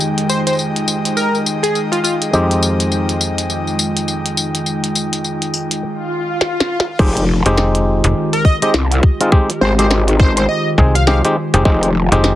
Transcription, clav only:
0.00 2.30 F2 medium
0.00 2.31 G#3 medium
0.00 2.30 C4 medium
0.00 2.30 D#4 medium
0.00 2.30 G4 medium
2.33 5.83 F2 medium
2.33 5.83 G#3 medium
2.33 5.83 C4 medium
2.33 5.83 D#4 medium
2.33 5.83 G4 medium
6.99 7.24 G#3 medium
6.99 7.24 C4 medium
6.99 7.24 D#4 medium
6.99 7.24 G4 loud
7.46 8.58 G#3 loud
7.46 8.58 C4 medium
7.46 8.58 D#4 medium
7.46 8.58 G4 loud
8.62 8.74 G#3 medium
8.62 8.74 C4 medium
8.62 8.74 D#4 medium
8.62 8.74 G4 medium
9.21 9.30 G#3 medium
9.21 9.30 C4 medium
9.21 9.31 D#4 medium
9.21 9.31 F4 medium
9.32 9.50 G#3 medium
9.32 9.50 C4 medium
9.32 9.50 D#4 medium
9.32 9.50 G4 loud
9.79 10.75 G#3 medium
9.79 10.75 C4 medium
9.79 10.75 D#4 medium
9.79 10.75 G4 medium
10.78 10.95 G#3 medium
10.78 10.95 C4 medium
10.78 10.95 D#4 medium
10.78 10.95 G#4 medium
11.07 11.22 G#3 medium
11.07 11.22 C4 medium
11.07 11.22 D#4 medium
11.07 11.22 G4 loud
11.25 11.36 G#3 medium
11.25 11.36 C4 medium
11.25 11.36 D#4 medium
11.25 11.36 G4 medium
11.54 11.64 G#3 medium
11.54 11.64 C4 medium
11.54 11.64 D#4 medium
11.54 11.64 G4 medium
11.65 11.90 G#3 loud
11.65 11.90 C4 medium
11.65 11.90 D#4 medium
11.65 11.90 G4 loud
12.12 12.35 G#3 loud
12.12 12.35 C4 medium
12.12 12.35 D#4 medium
12.12 12.35 G4 loud

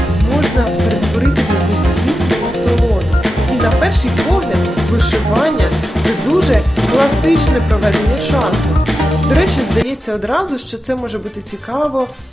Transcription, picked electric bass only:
0.08 0.17 F2 loud
0.32 0.41 F2 medium
0.79 0.87 F2 loud
1.02 1.11 D#2 medium
1.14 1.23 F2 loud
1.25 1.43 D#2 loud
1.49 1.58 F2 medium
1.61 1.91 F2 medium
1.96 2.05 F2 loud
2.19 2.28 F2 medium
2.66 2.75 F2 loud
3.01 3.10 F1 loud
3.37 3.45 C2 loud
3.60 3.68 F1 loud
3.72 muted picked electric bass stroke soft
3.83 3.92 F2 loud
4.07 4.15 F2 medium
4.54 4.62 F2 loud
4.77 4.86 D#2 medium
4.89 4.97 F2 loud
5.00 5.11 D#2 loud
5.12 5.21 C2 loud
5.24 5.32 D#2 medium
5.59 muted picked electric bass stroke soft
5.71 5.80 D#2 loud
5.95 6.03 D#2 medium
6.42 6.50 D#2 loud
6.77 6.85 A#1 loud
7.12 7.20 A#1 loud
7.35 7.44 A#1 loud
7.59 7.67 D#2 loud
7.83 7.91 D#2 medium
8.29 8.38 D#2 loud
8.53 8.61 A#1 loud
8.65 8.73 D#2 loud
8.76 8.93 A#1 loud
9.00 9.08 D#2 medium
9.11 9.41 D#2 medium
9.47 9.55 D#2 loud
9.70 9.78 D#2 medium

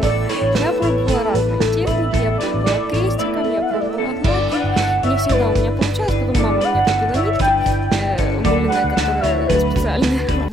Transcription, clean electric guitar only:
0.03 0.29 E4 medium
0.03 0.30 A4 medium
0.30 0.56 D4 medium
0.30 0.56 B4 medium
0.56 0.82 E4 medium
0.56 0.82 A4 medium
0.82 1.09 E4 medium
0.82 1.08 C#5 medium
1.09 1.84 E4 soft
1.09 1.84 B4 medium
1.87 2.14 D4 soft
1.87 2.14 B4 medium
2.14 2.39 E4 medium
2.14 2.40 A4 medium
2.40 2.67 D4 medium
2.40 2.66 B4 medium
2.66 2.92 E4 soft
2.66 2.93 A4 medium
2.93 3.19 E4 medium
2.93 3.19 C#5 medium
3.19 3.95 E4 medium
3.19 3.94 B4 medium
3.98 4.25 C#4 medium
3.98 4.23 A4 medium
4.24 4.51 D4 medium
4.24 4.51 A4 medium
4.52 4.76 D4 medium
4.52 4.78 B4 medium
4.77 5.04 D4 medium
4.77 5.03 A4 medium
5.03 5.30 E4 medium
5.03 5.29 C#5 medium
5.30 6.05 D4 medium
5.30 6.05 B4 medium
6.08 6.34 D4 soft
6.08 6.35 B4 medium
6.34 6.61 D4 medium
6.34 6.61 A4 medium
6.61 6.87 D4 medium
6.61 6.87 B4 medium
6.88 7.14 D4 medium
6.88 7.14 A4 medium
7.14 7.40 E4 medium
7.14 7.39 C#5 medium
7.40 8.15 D4 medium
7.40 8.15 B4 medium
8.18 8.45 C#4 medium
8.18 8.43 A4 medium
8.45 8.70 D4 medium
8.45 8.71 A4 loud
8.70 8.96 D4 medium
8.70 8.97 B4 medium
8.96 9.23 D4 medium
8.96 9.23 A4 medium
9.23 9.49 E4 medium
9.23 9.49 C#5 medium
9.49 10.25 D4 soft
9.49 10.25 B4 medium
10.29 10.48 D4 medium
10.29 10.48 B4 medium

